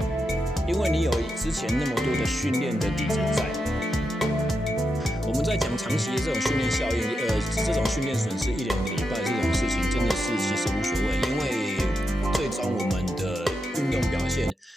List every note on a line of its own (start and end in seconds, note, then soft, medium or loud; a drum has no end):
0.00 0.23 C2 medium
0.00 0.53 F3 medium
0.00 0.17 A3 medium
0.00 0.53 E4 medium
0.00 0.53 A4 medium
0.00 kick loud
0.00 cabasa soft
0.19 cabasa soft
0.29 0.52 F1 loud
0.29 0.56 B3 medium
0.29 cabasa medium
0.29 claves medium
0.46 cabasa soft
0.56 1.23 D2 loud
0.56 5.01 F3 medium
0.56 0.73 G3 medium
0.56 5.02 D4 medium
0.56 kick loud
0.56 closed hi-hat medium
0.56 cabasa soft
0.73 0.84 A3 medium
0.73 closed hi-hat soft
0.73 cabasa soft
0.85 cabasa medium
0.85 claves medium
1.02 cabasa soft
1.12 1.65 A3 medium
1.12 kick loud
1.12 snare medium
1.12 closed hi-hat medium
1.12 cabasa soft
1.29 closed hi-hat soft
1.29 cabasa soft
1.29 claves medium
1.41 1.54 D1 medium
1.41 cabasa medium
1.57 1.64 G3 medium
1.57 cabasa soft
1.69 1.95 B3 loud
1.69 kick loud
1.69 closed hi-hat medium
1.69 cabasa soft
1.69 claves medium
1.86 closed hi-hat soft
1.86 cabasa soft
1.96 2.10 D2 medium
1.96 2.52 D3 medium
1.96 2.49 C4 loud
1.96 snare medium
1.96 cabasa medium
2.14 2.22 D2 medium
2.14 cabasa soft
2.14 claves medium
2.25 kick loud
2.25 closed hi-hat medium
2.25 cabasa soft
2.42 2.51 G2 medium
2.42 closed hi-hat soft
2.42 cabasa soft
2.53 2.69 B3 medium
2.53 cabasa medium
2.53 claves medium
2.71 cabasa soft
2.81 3.47 D2 loud
2.81 3.09 F3 loud
2.81 2.91 D4 medium
2.81 kick loud
2.81 closed hi-hat medium
2.81 cabasa soft
2.98 closed hi-hat soft
2.98 cabasa soft
2.98 claves medium
3.08 3.38 G3 loud
3.08 3.25 A3 loud
3.08 cabasa medium
3.27 cabasa soft
3.36 4.49 A3 loud
3.36 kick loud
3.36 snare medium
3.36 closed hi-hat medium
3.36 cabasa soft
3.36 claves medium
3.54 3.64 D4 medium
3.54 closed hi-hat soft
3.54 cabasa soft
3.65 3.78 D1 medium
3.65 3.81 B3 medium
3.65 cabasa medium
3.82 4.20 D4 medium
3.82 cabasa soft
3.82 claves medium
3.93 4.06 D2 loud
3.93 kick loud
3.93 closed hi-hat medium
3.93 cabasa soft
4.10 closed hi-hat soft
4.10 cabasa soft
4.21 4.51 D2 medium
4.21 4.37 A3 medium
4.21 snare medium
4.21 cabasa medium
4.21 claves medium
4.39 cabasa soft
4.49 4.72 A1 medium
4.49 4.65 A3 medium
4.49 kick loud
4.49 closed hi-hat medium
4.49 cabasa soft
4.67 closed hi-hat soft
4.67 cabasa soft
4.67 claves medium
4.77 5.00 D2 loud
4.77 5.04 B3 medium
4.77 cabasa medium
4.95 cabasa soft
5.05 5.72 A1 loud
5.05 9.50 G3 medium
5.05 5.21 G3 medium
5.05 9.50 B4 medium
5.05 kick loud
5.05 closed hi-hat medium
5.05 cabasa soft
5.05 claves medium
5.23 5.33 A3 medium
5.23 closed hi-hat soft
5.23 cabasa soft
5.34 cabasa medium
5.51 cabasa soft
5.51 claves medium
5.61 6.19 G3 loud
5.61 kick loud
5.61 snare medium
5.61 closed hi-hat medium
5.61 cabasa soft
5.79 closed hi-hat soft
5.79 cabasa soft
5.89 6.02 A2 medium
5.89 cabasa medium
5.89 claves medium
6.07 6.13 G3 medium
6.07 cabasa soft
6.17 7.03 C4 loud
6.17 kick medium
6.17 closed hi-hat medium
6.17 cabasa soft
6.35 closed hi-hat soft
6.35 cabasa soft
6.35 claves medium
6.45 6.58 A1 medium
6.45 7.00 D3 medium
6.45 snare medium
6.45 cabasa medium
6.62 6.71 A1 medium
6.62 cabasa soft
6.73 kick loud
6.73 closed hi-hat medium
6.73 cabasa soft
6.73 claves medium
6.90 6.99 D2 medium
6.90 closed hi-hat soft
6.90 cabasa soft
7.01 7.31 B3 loud
7.01 7.18 B3 medium
7.01 cabasa medium
7.18 cabasa soft
7.18 claves medium
7.29 7.96 A1 loud
7.29 7.57 A3 loud
7.29 7.39 D4 loud
7.29 kick loud
7.29 closed hi-hat medium
7.29 cabasa soft
7.46 closed hi-hat soft
7.46 cabasa soft
7.57 8.38 G3 medium
7.57 7.73 A3 loud
7.57 cabasa medium
7.57 claves medium
7.74 closed hi-hat soft
7.74 cabasa soft
7.85 kick loud
7.85 snare medium
7.85 closed hi-hat medium
7.85 cabasa soft
8.02 8.13 D4 medium
8.02 closed hi-hat soft
8.02 cabasa soft
8.02 claves medium
8.13 8.26 A2 medium
8.13 8.29 B3 medium
8.13 cabasa medium
8.30 8.69 D4 medium
8.30 closed hi-hat soft
8.30 cabasa soft
8.41 8.54 A1 loud
8.41 kick medium
8.41 closed hi-hat medium
8.41 swell medium
8.41 cabasa soft
8.41 claves medium
8.59 closed hi-hat soft
8.59 cabasa soft
8.70 8.83 A1 medium
8.70 8.86 B3 medium
8.70 snare medium
8.70 cabasa medium
8.87 closed hi-hat soft
8.87 cabasa soft
8.87 claves medium
8.97 9.14 D3 medium
8.97 9.28 B3 loud
8.97 kick loud
8.97 closed hi-hat medium
8.97 cabasa soft
9.14 9.25 B3 medium
9.14 closed hi-hat soft
9.14 cabasa soft
9.26 10.11 C4 loud
9.26 9.41 G4 medium
9.26 cabasa medium
9.26 claves medium
9.42 9.51 E2 medium
9.42 9.53 E4 medium
9.42 closed hi-hat soft
9.42 cabasa soft
9.53 10.20 G1 loud
9.53 9.94 G3 medium
9.53 9.95 D4 medium
9.53 9.95 F4 medium
9.53 9.95 C5 loud
9.53 kick loud
9.53 closed hi-hat medium
9.53 cabasa soft
9.70 9.81 G3 medium
9.70 closed hi-hat soft
9.70 cabasa soft
9.83 cabasa medium
9.97 11.75 G3 medium
9.97 10.09 D4 medium
9.97 11.75 D4 medium
9.97 11.76 F4 medium
9.97 cabasa soft
10.01 11.77 C5 medium
10.09 10.26 G3 loud
10.09 10.68 D4 loud
10.09 kick loud
10.09 snare loud
10.09 closed hi-hat medium
10.09 cabasa soft
10.27 closed hi-hat soft
10.27 cabasa soft
10.37 10.51 G2 medium
10.37 10.54 G3 medium
10.37 cabasa medium
10.54 10.65 F3 medium
10.54 cabasa soft
10.66 11.81 C4 loud
10.66 10.81 G4 medium
10.66 kick loud
10.66 closed hi-hat medium
10.66 cabasa soft
10.82 10.93 F4 medium
10.82 closed hi-hat soft
10.82 cabasa soft
10.82 claves medium
10.94 11.07 G1 medium
10.94 cabasa medium
11.11 11.19 G1 medium
11.11 cabasa soft
11.22 kick loud
11.22 snare loud
11.22 closed hi-hat medium
11.22 cabasa soft
11.39 11.48 C2 medium
11.39 closed hi-hat soft
11.39 cabasa soft
11.50 11.66 D4 loud
11.50 cabasa medium
11.68 cabasa soft
11.68 claves medium
11.78 12.45 G1 loud
11.78 12.19 G3 medium
11.78 12.09 A3 loud
11.78 12.19 D4 medium
11.78 12.19 F4 medium
11.78 12.20 C5 loud
11.78 kick loud
11.78 closed hi-hat medium
11.78 cabasa soft
11.96 closed hi-hat soft
11.96 cabasa soft
12.07 12.63 G3 medium
12.07 cabasa medium
12.21 13.99 G3 medium
12.21 12.34 G3 medium
12.21 14.00 D4 medium
12.21 14.00 F4 medium
12.21 cabasa soft
12.26 14.01 C6 medium
12.34 kick loud
12.34 snare loud
12.34 closed hi-hat medium
12.34 cabasa soft
12.51 12.78 B3 medium
12.51 closed hi-hat soft
12.51 cabasa soft
12.63 12.75 G2 loud
12.63 cabasa medium
12.79 12.90 C4 medium
12.79 closed hi-hat soft
12.79 cabasa soft
12.79 claves medium
12.91 13.03 G1 loud
12.91 kick loud
12.91 closed hi-hat medium
12.91 cabasa medium
13.07 13.18 D3 medium
13.07 closed hi-hat soft
13.07 cabasa soft
13.19 13.31 G1 medium
13.19 cabasa medium
13.36 closed hi-hat soft
13.36 cabasa soft
13.46 13.76 B3 medium
13.46 kick loud
13.46 snare loud
13.46 closed hi-hat medium
13.46 cabasa soft
13.64 closed hi-hat soft
13.64 cabasa soft
13.64 claves medium
13.74 14.02 F3 medium
13.74 14.50 C4 loud
13.74 cabasa medium
13.92 14.00 G1 loud
13.92 cabasa soft
13.92 claves medium
14.02 14.50 F1 loud
14.02 14.43 F3 medium
14.02 14.43 C4 medium
14.02 14.43 E4 medium
14.02 14.44 A4 loud
14.02 kick loud
14.02 closed hi-hat medium
14.02 cabasa soft
14.19 14.30 G3 medium
14.19 closed hi-hat soft
14.19 cabasa soft
14.31 cabasa medium
14.45 14.50 F3 medium
14.45 14.50 C4 medium